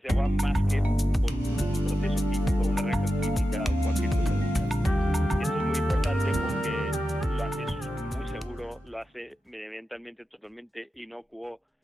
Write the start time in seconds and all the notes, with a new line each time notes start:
0.09 G1 D3 G3 C4, kick, cabasa
0.13 F4
0.26 D4 A4
0.39 cabasa, low woodblock
0.51 D4, low woodblock
0.55 G1, cabasa
0.70 cabasa
0.85 A#3
0.99 cabasa
1.14 D4, kick, cabasa
1.24 C4 F5, finger snap
1.29 A#1, cabasa
1.44 A3, cabasa
1.57 G1 D3 G3 C4, cabasa
1.61 F4
1.74 F4, cabasa
1.88 cabasa
2.04 G3
2.18 cabasa
2.34 cabasa
2.45 D3 G3 C4, kick, cabasa
2.49 F4
2.63 D4, cabasa
2.77 cabasa, low woodblock
2.93 G1, cabasa, low woodblock
3.07 cabasa
3.22 A#3, cabasa
3.36 kick, cabasa
3.52 D4, cabasa
3.66 D2 C4, finger snap, cabasa
3.82 A3, cabasa
3.94 D3 G3 C4, cabasa
3.98 F4
4.12 F4, kick, cabasa
4.25 G1, cabasa
4.42 G3
4.55 A#1, cabasa
4.71 cabasa, low woodblock
4.83 D#2 D3 G3 C4 G4, kick, cabasa
4.87 F4
4.99 D4 G4
5.14 muted conga, cabasa, low woodblock
5.23 D5
5.30 D#2, cabasa, low woodblock
5.44 A4, high conga, cabasa
5.60 A#3
5.75 cabasa
5.90 D4, kick, muted conga, high conga, cabasa
6.04 G2 C4 A#4, finger snap, cabasa
6.19 A3, cabasa
6.32 D#2 D3 G3 C4 F4, cabasa
6.49 F4, low conga, cabasa
6.64 cabasa
6.79 G3
6.93 G4, high conga, cabasa
7.09 high conga, cabasa
7.21 A#2 D3 G3 C4 A4, kick, cabasa
7.25 F4
7.38 D4, cabasa
7.45 C5
7.52 muted conga, cabasa, low woodblock
7.67 A#1, low conga, cabasa, low woodblock
7.82 G4, high conga, cabasa
7.97 A#3, cabasa
8.12 kick, low conga, cabasa
8.27 D4, muted conga, high conga, cabasa
8.41 F1 C4, finger snap, cabasa
8.57 A3, high conga, cabasa
8.71 D3, muted conga, cabasa
8.87 F4, kick, cabasa
9.01 A#1, cabasa
9.16 G3
9.30 D3 G3 C4 F4, cabasa
9.46 G1, cabasa, low woodblock